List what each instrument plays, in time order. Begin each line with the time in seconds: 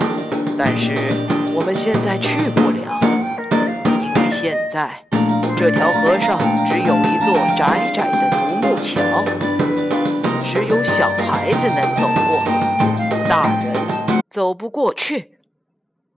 0.00 nylon-string guitar D#3 A#3 D4 G4, cavaquinho D4 G4 D5 D#5, pandeiro
0.17 cavaquinho G4 D5 D#5, pandeiro
0.30 nylon-string guitar A#3 D4 G4, muted cavaquinho stroke, pandeiro
0.47 pandeiro
0.64 nylon-string guitar A#2, cavaquinho D4 G4 D5 D#5, pandeiro
0.81 nylon-string guitar A#3 D4 G4, cavaquinho G4 D5 D#5, pandeiro
0.94 cavaquinho D4 G4 D5 D#5, pandeiro
1.08 nylon-string guitar A#3 D4 G4, cavaquinho G4 D5 D#5, pandeiro
1.28 nylon-string guitar D#3 A#3 D4 G4, cavaquinho D4 G4 D5 D#5, pandeiro
1.45 cavaquinho G4 D5 D#5, pandeiro
1.59 muted cavaquinho stroke, pandeiro
1.73 nylon-string guitar A#3 G4, cavaquinho G4 D5 D#5, pandeiro
1.93 nylon-string guitar A#2, pandeiro
2.09 cavaquinho G4 D5 D#5, pandeiro
2.23 nylon-string guitar A#3 D4 G4, cavaquinho D4 G4 D5 D#5, pandeiro
2.38 cavaquinho G4 D5 D#5, pandeiro
2.56 nylon-string guitar A#3 D4 D#4, cavaquinho A#4 D5 D#5, pandeiro
2.88 flute G#5
3.01 nylon-string guitar A#3 D4 D#4, cavaquinho A#4 D5 D#5, flute F#5, pandeiro
3.21 flute G5
3.38 flute A#4
3.51 nylon-string guitar A#3 D4 D#4, cavaquinho A#4 D5 D#5, flute D5, pandeiro
3.67 flute F5
3.85 nylon-string guitar A#3 D4 D#4, cavaquinho A#4 D5 D#5, flute G5, pandeiro
4.02 flute G#5
4.15 nylon-string guitar A#3 D4 D#4, cavaquinho A#4 D5 D#5, flute F5, pandeiro
4.31 flute D5
4.50 flute D#5
5.12 nylon-string guitar A#2 F3 A3 D4, cavaquinho A4 D5 F5 A#5, pandeiro
5.29 cavaquinho D5 F5 A#5, pandeiro
5.43 flute C5, muted cavaquinho stroke, pandeiro
5.57 nylon-string guitar F3 A3 D4, flute D5, pandeiro
5.76 nylon-string guitar F2, cavaquinho A4 D5 F5 A#5, pandeiro
5.93 nylon-string guitar F3 A3 D4, cavaquinho D5 F5 A#5, pandeiro
6.06 cavaquinho A4 D5 F5 A#5, flute F5, pandeiro
6.21 cavaquinho D5 F5 A#5, flute F5, pandeiro
6.39 nylon-string guitar A#2 F3 A3 D4, cavaquinho A4 D5 F5 A#5, flute G5, pandeiro
6.56 cavaquinho D5 F5 A#5, pandeiro
6.70 muted cavaquinho stroke, pandeiro
6.84 nylon-string guitar F3 A3 D4, cavaquinho D5 F5, flute A5, pandeiro
7.02 nylon-string guitar F2, pandeiro
7.19 nylon-string guitar F3 A3 D4, cavaquinho D5 F5 A#5, pandeiro
7.34 cavaquinho A4 D5 F5 A#5, flute G5, pandeiro
7.48 cavaquinho D5 F5 A#5, pandeiro
7.66 nylon-string guitar D3 G#3 C4 F4, cavaquinho F4 G#4 C5 D5, flute F5, pandeiro
7.84 cavaquinho G#4 C5 D5, pandeiro
7.98 flute G5, muted cavaquinho stroke, pandeiro
8.12 nylon-string guitar G#3 C4 F4, pandeiro
8.31 nylon-string guitar D3, cavaquinho F4 G#4 C5 D5, pandeiro
8.49 cavaquinho G#4 C5 D5, pandeiro
8.62 nylon-string guitar G#3 C4 F4, cavaquinho F4 G#4 C5 D5, flute F5, pandeiro
8.76 cavaquinho G#4 C5 D5, pandeiro
8.95 nylon-string guitar G2 F3 B3 D4, cavaquinho F4 G4 B4 D5, flute D5, pandeiro
9.13 cavaquinho G4 B4, pandeiro
9.26 flute D5, muted cavaquinho stroke, pandeiro
9.40 nylon-string guitar F3 B3 D4, cavaquinho G4 B4 D5, flute D5, pandeiro
9.59 nylon-string guitar D3, flute B4, pandeiro
9.77 cavaquinho G4 B4 D5, pandeiro
9.90 nylon-string guitar F3 B3 D4, cavaquinho F4 G4 B4 D5, pandeiro
10.05 cavaquinho G4 B4 D5, pandeiro
10.23 nylon-string guitar C3 G3 A#3 D#4, cavaquinho D#4 A#4 C5 D#5, pandeiro
10.40 cavaquinho A#4 C5 D#5, pandeiro
10.54 flute C5, muted cavaquinho stroke, pandeiro
10.68 nylon-string guitar G3 A#3 D#4, flute D5, pandeiro
10.87 nylon-string guitar G2, cavaquinho D#4 A#4 C5 D#5, pandeiro
11.04 cavaquinho A#4 C5 D#5, pandeiro
11.18 nylon-string guitar G3 A#3 D#4, cavaquinho D#4 A#4 C5 D#5, flute F5, pandeiro
11.31 cavaquinho A#4 C5 D#5, flute F5 G5, pandeiro
11.51 nylon-string guitar C3 G3 A#3 D#4, cavaquinho D#4 A#4 C5 D#5, flute G5, pandeiro
11.68 cavaquinho A#4 C5 D#5, pandeiro
11.82 muted cavaquinho stroke, pandeiro
11.96 nylon-string guitar G3 A#3 D#4, cavaquinho A#4 C5 D#5, flute A5, pandeiro
12.16 nylon-string guitar G2, pandeiro
12.31 cavaquinho A#4 C5 D#5, pandeiro
12.45 nylon-string guitar G3 A#3 D#4, cavaquinho D#4 A#4 C5 D#5, flute G5, pandeiro
12.59 cavaquinho A#4 C5 D#5, pandeiro
12.79 nylon-string guitar A2 G3 C4 D#4, cavaquinho A4 C5 D#5 G5, pandeiro
12.96 cavaquinho C5 D#5 G5, flute F5, pandeiro
13.10 flute D#5, muted cavaquinho stroke, pandeiro
13.25 nylon-string guitar G3 C4 D#4, pandeiro
13.43 nylon-string guitar A2, cavaquinho A4 C5 D#5 G5, flute G5, pandeiro
13.60 cavaquinho C5 D#5 G5, pandeiro
13.73 nylon-string guitar G3 C4 D#4, cavaquinho A4 C5 D#5 G5, flute G5, pandeiro
13.88 cavaquinho C5 D#5 G5, flute A5, pandeiro
14.07 nylon-string guitar D3 A3 C4 F#4, cavaquinho D4 C5 D5 F#5, flute F#5, pandeiro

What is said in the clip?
但是。我们现在去不了，因为现在这条河上只有一座窄窄的独木桥，只有小孩子能走过，大人走不过去。